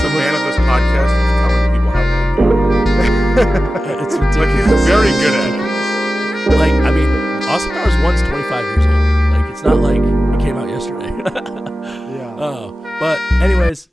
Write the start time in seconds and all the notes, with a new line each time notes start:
Already playing: G3 C4 D4 D#4 A#4 C5 D5 A#5 D6
0.57 A#1 F4
0.98 F#4
1.03 G4
1.49 G4
1.94 F1 F4
2.38 G1 G3 A#3 D4 G4 F5
2.42 F4 G#4
2.50 A#4
2.69 G4
2.85 G1 F4
4.21 G1 G4
4.65 A#1 G#3 C4 D4 C5
4.70 F4 A#4
5.58 G4
6.33 A#4
6.46 C2 G3 C4 D4 A#4
6.50 D#4 A#4
6.80 G4
7.41 G4
7.70 F4
7.85 A#1
8.31 G4
8.76 D2 G4
9.66 G1 G3 A#3 D4
9.70 F4 A#4
12.85 A#4
13.30 B1
13.60 D5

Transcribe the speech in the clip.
Someone- the man of this podcast of telling people how old they are. it's ridiculous Like he's very It is good at it. ridiculous. like i mean austin powers 1's 25 years old like it's not like it came out yesterday Yeah. Oh, but anyways,